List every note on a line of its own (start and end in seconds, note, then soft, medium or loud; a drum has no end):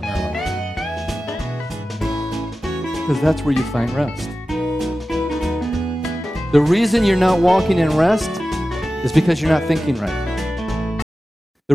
0.00 0.14 E2 medium
0.00 0.34 G#5 loud
0.04 0.33 D#5 loud
0.15 0.45 D#2 medium
0.15 0.35 B2 medium
0.15 0.36 F#3 medium
0.15 0.36 A3 medium
0.15 0.36 D#4 medium
0.15 0.36 F#4 medium
0.15 brush sweep medium
0.15 kick soft
0.15 snare medium
0.34 0.74 A3 medium
0.34 0.74 B3 medium
0.34 0.74 D#4 medium
0.34 0.74 F#4 medium
0.34 0.75 A4 medium
0.34 0.74 D#5 medium
0.34 0.74 F#5 loud
0.45 0.76 F#2 loud
0.45 0.57 B2 medium
0.45 0.57 F#3 medium
0.45 0.57 A3 medium
0.45 0.57 D#4 medium
0.45 0.57 F#4 medium
0.45 kick soft
0.45 snare medium
0.45 hi-hat pedal medium
0.77 1.07 E2 medium
0.77 0.98 E3 soft
0.77 0.98 B3 medium
0.77 0.98 D4 medium
0.77 0.98 G#4 medium
0.77 1.66 E5 medium
0.77 1.66 G#5 medium
0.77 brush sweep soft
0.77 kick soft
0.77 snare soft
0.97 snare soft
1.08 1.38 G#2 medium
1.08 1.19 E3 medium
1.08 1.19 B3 medium
1.08 1.20 D4 medium
1.08 1.20 G#4 medium
1.08 kick soft
1.08 snare medium
1.08 hi-hat pedal medium
1.27 1.37 G#3 medium
1.27 1.38 B3 medium
1.27 1.38 D4 medium
1.27 1.38 E4 medium
1.27 1.39 E4 medium
1.27 1.38 G#4 medium
1.27 snare soft
1.39 1.69 B2 medium
1.39 1.60 E3 medium
1.39 1.60 B3 medium
1.39 1.60 D4 medium
1.39 1.59 F#4 medium
1.39 1.60 G#4 medium
1.39 brush sweep medium
1.39 kick soft
1.39 snare medium
1.60 1.70 B4 medium
1.70 2.00 G#2 medium
1.70 1.81 E3 medium
1.70 1.82 B3 medium
1.70 1.82 D4 medium
1.70 1.82 G#4 medium
1.70 1.95 B4 medium
1.70 hi-hat pedal medium
1.90 snare medium
2.00 2.50 A1 medium
2.00 2.22 C#3 soft
2.00 2.22 E3 medium
2.00 2.18 G#3 medium
2.00 2.18 A3 medium
2.00 2.22 A3 medium
2.00 2.19 C#4 medium
2.00 2.22 C#4 medium
2.00 2.19 E4 medium
2.00 2.48 E4 medium
2.00 2.19 G#4 medium
2.00 2.22 G#4 medium
2.00 2.48 C#5 medium
2.00 brush sweep soft
2.00 kick medium
2.00 snare soft
2.00 crash medium
2.31 2.43 C#3 medium
2.31 2.43 E3 medium
2.31 2.43 A3 medium
2.31 2.43 C#4 medium
2.31 2.43 G#4 medium
2.31 kick soft
2.31 snare medium
2.31 hi-hat pedal medium
2.52 snare soft
2.62 3.13 E2 medium
2.62 2.83 C#3 medium
2.62 2.83 E3 medium
2.62 2.84 A3 medium
2.62 2.84 C#4 medium
2.62 2.84 F#4 loud
2.62 2.84 G#4 medium
2.62 2.85 C#5 medium
2.62 brush sweep soft
2.62 kick soft
2.62 snare soft
2.84 2.95 E4 medium
2.84 2.95 C#5 medium
2.93 3.05 C#3 medium
2.93 3.05 E3 medium
2.93 3.05 A3 medium
2.93 3.05 C#4 medium
2.93 3.15 E4 medium
2.93 3.05 G#4 medium
2.93 3.17 C#5 medium
2.93 kick soft
2.93 snare medium
2.93 hi-hat pedal medium
3.13 3.24 A3 medium
3.13 3.24 C#4 medium
3.13 3.76 C#4 medium
3.13 3.24 E4 medium
3.13 3.24 F#4 medium
3.13 3.24 G#4 medium
3.13 3.77 A4 medium
3.13 snare soft
3.24 3.50 F#1 medium
3.24 3.45 C#3 medium
3.24 3.46 E3 medium
3.24 3.46 A3 medium
3.24 3.46 C#4 medium
3.24 3.46 F#4 medium
3.24 brush sweep soft
3.24 kick soft
3.24 snare soft
3.55 3.82 F#1 medium
3.55 3.67 C#3 medium
3.55 3.67 E3 medium
3.55 3.67 A3 medium
3.55 3.67 C#4 medium
3.55 3.67 F#4 medium
3.55 3.75 A4 loud
3.55 kick soft
3.55 snare medium
3.55 hi-hat pedal medium
3.75 3.86 A3 medium
3.75 3.86 C#4 medium
3.75 3.86 E4 medium
3.75 3.86 F#4 medium
3.75 3.87 F#4 medium
3.75 3.86 G#4 medium
3.87 4.14 G#1 medium
3.87 4.08 C#3 medium
3.87 4.08 E3 medium
3.87 4.08 A3 medium
3.87 4.08 C#4 medium
3.87 4.08 F#4 medium
3.87 4.07 A4 medium
3.87 brush sweep medium
3.87 kick soft
3.87 snare soft
4.08 4.18 A4 medium
4.18 4.44 A1 medium
4.18 4.29 C#3 medium
4.18 4.29 E3 medium
4.18 4.30 A3 medium
4.18 4.30 C#4 medium
4.18 4.30 F#4 medium
4.18 4.43 F#4 medium
4.18 kick soft
4.18 snare medium
4.18 hi-hat pedal medium
4.48 4.99 B1 medium
4.48 4.69 B2 medium
4.48 4.70 F#3 soft
4.48 4.70 A3 medium
4.48 4.96 D#4 medium
4.48 4.70 D#4 medium
4.48 4.70 F#4 medium
4.48 4.96 B4 medium
4.48 brush sweep soft
4.48 kick soft
4.48 snare soft
4.79 4.91 B2 medium
4.79 4.91 F#3 medium
4.79 4.91 A3 medium
4.79 4.91 D#4 medium
4.79 4.91 F#4 medium
4.79 kick soft
4.79 snare medium
4.79 hi-hat pedal medium
5.00 snare soft
5.09 5.37 C#2 medium
5.09 5.31 B2 medium
5.09 5.31 F#3 medium
5.09 5.31 A3 medium
5.09 5.32 D#4 medium
5.09 5.29 E4 loud
5.09 5.32 F#4 medium
5.09 5.29 B4 loud
5.09 brush sweep soft
5.09 kick soft
5.09 snare soft
5.29 5.71 A3 medium
5.29 5.71 B3 medium
5.29 5.39 D#4 medium
5.29 5.71 D#4 medium
5.29 5.71 F#4 medium
5.29 5.71 A4 medium
5.29 5.40 B4 medium
5.29 snare soft
5.41 5.68 D#2 medium
5.41 5.53 B2 medium
5.41 5.53 F#3 medium
5.41 5.53 A3 medium
5.41 5.62 D#4 medium
5.41 5.53 D#4 medium
5.41 5.53 F#4 medium
5.41 5.60 B4 medium
5.41 kick soft
5.41 snare medium
5.41 hi-hat pedal medium
5.60 6.19 B3 medium
5.60 6.19 G#4 medium
5.60 snare soft
5.72 6.22 E2 medium
5.72 5.93 E3 medium
5.72 5.93 B3 medium
5.72 5.94 D4 medium
5.72 5.94 G#4 medium
5.72 brush sweep soft
5.72 kick soft
5.72 snare soft
6.03 6.15 E3 medium
6.03 6.15 B3 medium
6.03 6.15 D4 medium
6.03 6.23 E4 loud
6.03 6.15 G#4 medium
6.03 kick soft
6.03 snare medium
6.03 hi-hat pedal medium
6.24 6.34 G#3 medium
6.24 6.34 B3 medium
6.24 6.34 D4 medium
6.24 6.34 E4 medium
6.24 6.35 G4 medium
6.24 6.34 G#4 medium
6.24 snare soft
6.35 6.84 B1 medium
6.35 6.55 E3 medium
6.35 6.55 B3 medium
6.35 6.56 D4 medium
6.35 6.56 G#4 medium
6.35 6.55 C5 medium
6.35 brush sweep medium
6.35 kick soft
6.35 snare soft
6.55 6.64 G4 medium
6.65 6.77 E3 medium
6.65 6.77 B3 medium
6.65 6.77 D4 medium
6.65 6.90 E4 loud
6.65 6.77 G#4 medium
6.65 kick soft
6.65 snare medium
6.65 hi-hat pedal medium
6.86 snare soft
6.96 7.46 A1 medium
6.96 7.17 C#3 soft
6.96 7.17 E3 medium
6.96 7.17 A3 medium
6.96 7.18 C#4 medium
6.96 7.18 G#4 medium
6.96 7.47 B4 loud
6.96 7.44 G#5 loud
6.96 brush sweep soft
6.96 kick soft
6.96 snare soft
7.27 7.39 C#3 medium
7.27 7.39 E3 medium
7.27 7.39 A3 medium
7.27 7.39 C#4 medium
7.27 7.39 G#4 medium
7.27 kick soft
7.27 snare medium
7.27 hi-hat pedal medium
7.47 7.57 A3 medium
7.47 7.57 C#4 medium
7.47 7.58 E4 medium
7.47 7.57 G#4 medium
7.47 7.58 A4 medium
7.47 7.87 A4 loud
7.47 7.86 E5 medium
7.47 snare soft
7.58 8.08 E1 medium
7.58 7.79 C#3 medium
7.58 7.79 E3 medium
7.58 7.79 A3 medium
7.58 7.79 C#4 medium
7.58 7.79 G#4 medium
7.58 brush sweep soft
7.58 kick soft
7.58 snare soft
7.78 7.88 A3 medium
7.78 7.88 C#4 medium
7.78 7.88 E4 medium
7.78 7.88 G#4 medium
7.78 7.88 A4 medium
7.89 8.01 C#3 medium
7.89 8.01 E3 medium
7.89 8.01 A3 medium
7.89 8.01 C#4 medium
7.89 8.01 G#4 medium
7.89 kick soft
7.89 snare medium
7.89 hi-hat pedal medium
8.09 8.21 G#4 loud
8.09 8.20 E5 medium
8.21 8.45 D2 medium
8.21 8.41 D3 soft
8.21 8.41 F#3 medium
8.21 8.41 A3 medium
8.21 8.42 C#4 medium
8.21 8.39 F#4 loud
8.21 8.42 F#4 medium
8.21 8.39 D5 medium
8.21 brush sweep soft
8.21 kick soft
8.21 snare soft
8.40 8.72 E4 medium
8.40 8.69 C#5 medium
8.51 8.78 B1 medium
8.51 8.63 D3 medium
8.51 8.63 F#3 medium
8.51 8.63 A3 medium
8.51 8.63 C#4 medium
8.51 8.63 F#4 medium
8.51 kick soft
8.51 snare medium
8.51 hi-hat pedal medium
8.71 8.81 A3 medium
8.71 8.81 C#4 medium
8.71 8.81 D4 medium
8.71 8.83 F#4 medium
8.71 8.82 F#4 medium
8.71 8.82 A4 medium
8.71 8.85 D5 medium
8.71 snare soft
8.82 9.09 C#2 medium
8.82 9.03 D3 medium
8.82 9.03 F#3 medium
8.82 9.03 A3 medium
8.82 9.03 C#4 medium
8.82 9.04 F#4 medium
8.82 9.33 A4 loud
8.82 9.33 F#5 medium
8.82 brush sweep soft
8.82 kick soft
8.82 snare soft
9.13 9.40 D2 medium
9.13 9.25 D3 medium
9.13 9.25 F#3 medium
9.13 9.25 A3 medium
9.13 9.25 C#4 medium
9.13 9.25 F#4 medium
9.13 kick soft
9.13 snare medium
9.13 hi-hat pedal medium
9.44 9.94 E2 loud
9.44 9.65 E3 medium
9.44 9.62 A3 medium
9.44 9.65 A3 medium
9.44 9.62 B3 medium
9.44 9.62 D4 medium
9.44 9.65 D4 medium
9.44 9.62 E4 medium
9.44 9.65 E4 medium
9.44 9.92 E4 medium
9.44 9.62 A4 medium
9.44 9.66 A4 medium
9.44 9.92 B4 medium
9.44 brush sweep soft
9.44 kick soft
9.44 snare soft
9.75 9.87 E3 medium
9.75 9.87 A3 medium
9.75 9.87 D4 medium
9.75 9.87 E4 medium
9.75 9.87 A4 medium
9.75 kick soft
9.75 snare medium
9.75 hi-hat pedal medium
9.95 snare soft
10.06 10.56 B1 medium
10.06 10.27 E3 medium
10.06 10.27 A3 medium
10.06 10.27 D4 medium
10.06 10.27 E4 medium
10.06 10.25 F#4 medium
10.06 10.27 A4 medium
10.06 10.27 D5 medium
10.06 brush sweep soft
10.06 kick soft
10.06 snare soft
10.26 10.36 A3 medium
10.26 10.36 B3 medium
10.26 10.36 D4 medium
10.26 10.36 E4 medium
10.26 10.38 E4 medium
10.26 10.36 F#4 medium
10.26 10.37 C#5 medium
10.37 10.49 E3 medium
10.37 10.49 A3 medium
10.37 10.58 D4 medium
10.37 10.49 D4 medium
10.37 10.49 E4 medium
10.37 10.49 A4 medium
10.37 10.56 B4 medium
10.37 kick soft
10.37 snare medium
10.37 hi-hat pedal medium
10.57 11.02 A3 medium
10.57 11.02 E4 medium
10.57 snare soft
10.68 11.02 A1 loud
10.68 10.89 C#3 medium
10.68 10.89 E3 medium
10.68 10.86 A3 medium
10.68 10.90 A3 medium
10.68 10.86 C#4 medium
10.68 10.90 C#4 medium
10.68 10.86 E4 medium
10.68 10.86 G#4 medium
10.68 10.90 G#4 medium
10.68 10.86 A4 medium
10.68 brush sweep soft
10.68 kick soft
10.68 snare soft
10.99 11.02 G#4 medium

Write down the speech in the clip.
in our life. Because that's where you find rest. The reason you're not walking in rest is because you're not thinking right. The